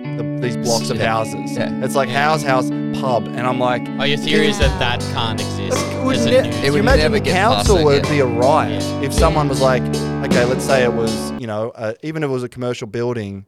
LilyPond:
<<
  \new Staff \with { instrumentName = "Felt piano" } { \time 6/8 \key g \lydian \tempo 4. = 53 r2. | r2. | b'4 b'4 d''4 | b'4 b'4 d''4 |
a'4 a'4 cis''4 | }
  \new Staff \with { instrumentName = "Clean electric guitar" } { \time 6/8 \key g \lydian d8 a8 fis'8 cis'8 a8 fis'8 | d8 a8 fis'8 cis'8 a8 fis'8 | g8 b8 fis'8 d'8 b8 fis'8 | g8 b8 fis'8 d'8 b8 fis'8 |
d8 a8 fis'8 cis'8 a8 fis'8 | }
  \new Staff \with { instrumentName = "Picked electric bass" } { \clef bass \time 6/8 \key g \lydian r2. | r2. | g,,2. | g,,2. |
d,2. | }
  \new DrumStaff \with { instrumentName = "Drums" } \drummode { \time 6/8 r4. r4. | r4. r4. | <hh bd>8 hh8 hh8 <hh ss>8 hh8 hh8 | <hh bd>8 hh8 <hh bd>8 <hh ss>8 hh8 hh8 |
<hh bd>8 hh8 hh8 <hh sn>8 hh8 hh8 | }
>>